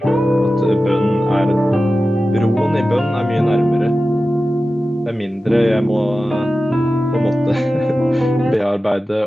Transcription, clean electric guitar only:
0.07 0.68 B4 loud
0.68 0.89 A4 loud
0.90 1.68 A4 loud
1.73 2.52 G4 loud
2.57 2.95 D#4 medium
2.98 5.43 F4 medium
6.31 6.69 D#4 loud
6.72 7.15 E4 loud
7.14 7.55 D4 loud
7.56 8.20 C4 loud
8.21 8.37 B3 medium
8.39 8.55 C4 medium

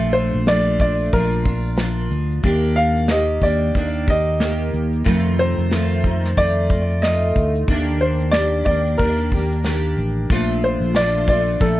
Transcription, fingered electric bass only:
0.00 0.30 A#1 medium
0.34 1.09 A#1 medium
1.13 2.07 A#1 loud
2.11 2.41 D2 medium
2.44 3.38 D#2 loud
3.42 3.72 D#2 medium
3.75 4.69 D#2 loud
4.73 5.03 D#2 medium
5.06 5.55 F2 loud
5.58 6.33 F2 medium
6.37 7.32 F2 loud
7.35 7.66 D2 medium
7.68 8.62 D#2 loud
8.66 8.96 D#2 medium
9.00 9.94 D#2 medium
9.97 10.27 A1 medium
10.30 10.78 A#1 medium
10.80 11.56 A#1 loud
11.60 11.80 A#1 loud

